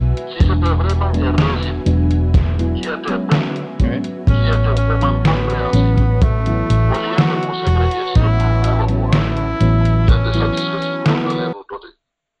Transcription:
Already playing: B1 F#4 B4 E5 G#5
0.17 closed hi-hat
0.39 E1 F#3 G#3 B3 D4, kick, closed hi-hat
0.66 closed hi-hat
0.90 closed hi-hat
1.13 F#3 G#3 B3 D4, closed hi-hat
1.38 snare, closed hi-hat
1.63 closed hi-hat
1.85 E1 F#3 G#3 B3 D4, closed hi-hat
2.11 closed hi-hat
2.34 kick, snare, closed hi-hat
2.58 F#3 G#3 B3 E4, closed hi-hat
2.83 closed hi-hat
3.07 F#3 G#3 B3 C#4, closed hi-hat
3.32 snare, closed hi-hat
3.56 closed hi-hat
3.80 F#3 G#3 B3 C#4, kick, closed hi-hat
4.04 closed hi-hat
4.27 A1 E3 F#3 B3 C#4 B4 C#5 A5, kick, closed hi-hat
4.53 closed hi-hat
4.77 C#4, closed hi-hat
5.01 E3 F#3 B3 C#4, closed hi-hat
5.18 C#4
5.25 B3, snare, closed hi-hat
5.50 closed hi-hat
5.73 A1 E3 F#3 B3 C#4, closed hi-hat
5.97 kick, closed hi-hat
6.22 A3, kick, closed hi-hat
6.46 E3 F#3 B3 E4, closed hi-hat
6.70 A1, closed hi-hat
6.95 closed hi-hat
7.18 E3 F#3 B3 E4 F#4, snare, closed hi-hat
7.43 closed hi-hat
7.67 E1, closed hi-hat
7.91 closed hi-hat
8.15 A1 E3 F#3 B3 C#4 E4, kick, closed hi-hat
8.40 closed hi-hat
8.64 closed hi-hat
8.88 E3 F#3 B3 C#4, closed hi-hat
9.12 E4, snare, closed hi-hat
9.37 closed hi-hat
9.60 A1 E3 F#3 B3 C#4, closed hi-hat
9.85 closed hi-hat
10.08 C#4, kick, closed hi-hat
10.34 E3 F#3 B3 E4, closed hi-hat
10.57 closed hi-hat
10.82 closed hi-hat
11.05 E3 F#3 B3 E4, snare, closed hi-hat
11.30 closed hi-hat

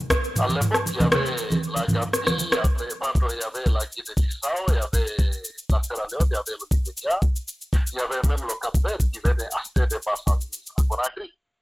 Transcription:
0.10 kick, cross-stick, shaker
0.24 shaker
0.36 mid tom, muted conga, shaker
0.49 high conga, shaker
0.61 mid tom, muted conga, shaker
0.74 cross-stick, shaker
0.86 muted conga, shaker
1.00 high conga, low conga, shaker
1.12 cross-stick, muted conga, low conga, shaker
1.26 shaker
1.38 shaker
1.50 muted conga, high conga, shaker
1.63 shaker
1.77 muted conga, shaker
1.88 mid tom, high conga, shaker
2.02 muted conga, shaker
2.13 cross-stick, shaker
2.27 cross-stick, high conga, shaker
2.38 muted conga, shaker
2.52 cross-stick, shaker
2.64 kick, shaker
2.78 shaker
2.90 shaker
3.04 shaker
3.15 kick, shaker
3.29 shaker
3.41 shaker
3.55 shaker
3.66 kick, shaker
3.80 shaker
3.92 shaker
4.06 shaker
4.17 kick, shaker
4.31 shaker
4.43 shaker
4.56 shaker
4.68 kick, shaker
4.82 shaker
4.93 kick, shaker
5.07 shaker
5.19 kick, shaker
5.32 shaker
5.44 shaker
5.58 shaker
5.70 kick, shaker
5.83 shaker
5.95 shaker
6.09 shaker
6.20 kick, shaker
6.34 shaker
6.46 shaker
6.60 shaker
6.71 kick, shaker
6.85 shaker
6.97 shaker
7.10 shaker
7.22 kick, shaker
7.36 shaker
7.48 shaker
7.61 shaker
7.73 kick, shaker
7.87 shaker
7.99 shaker
8.12 shaker
8.24 kick, shaker
8.37 shaker
8.49 shaker
8.63 shaker
8.74 kick, shaker
8.88 shaker
9.00 kick, shaker
9.14 shaker
9.25 kick, shaker
9.39 shaker
9.51 shaker
9.65 shaker
9.76 kick, shaker
9.90 shaker
10.02 shaker
10.16 shaker
10.27 kick, shaker
10.41 shaker
10.53 shaker
10.66 shaker
10.78 kick, shaker
10.92 shaker
11.04 shaker

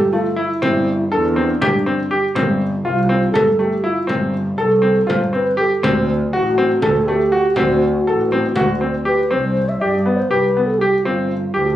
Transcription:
Already playing: G1 G4
0.12 A3 F4, frame drum
0.36 E4
0.62 G1 C4, frame drum
1.11 E2 D4 A4, frame drum
1.36 C4
1.61 G1 D4 G4, frame drum
1.86 C4, frame drum
2.11 G4
2.35 G1 C4, frame drum
2.85 C2 F4, frame drum
3.09 C4
3.32 G1 A4, frame drum
3.57 A3 G4, frame drum
3.84 E4 F4
4.07 G1 C4, frame drum
4.58 C2 A4, frame drum
4.82 C4
5.07 G1 F4 C5, frame drum
5.33 C4 B4, frame drum
5.57 G4 A4
5.83 D2 C4, frame drum
6.33 A1 F#4, frame drum
6.58 C4
6.82 D2 A4, frame drum
7.06 A3 G4, frame drum
7.32 F#4
7.56 D2 C4 F#4, frame drum
7.82 frame drum
8.07 A1 A4
8.31 C4, frame drum
8.56 D2 F#4, frame drum
8.81 C4, frame drum
9.05 G4 B4
9.31 C2 C4 C5
9.69 E5
9.81 G2 G4 D5
10.06 B3
10.16 C5
10.29 C2 G4 B4
10.57 B3
10.66 A4
10.78 G4
11.03 G1 C4 F4
11.54 D2 G4

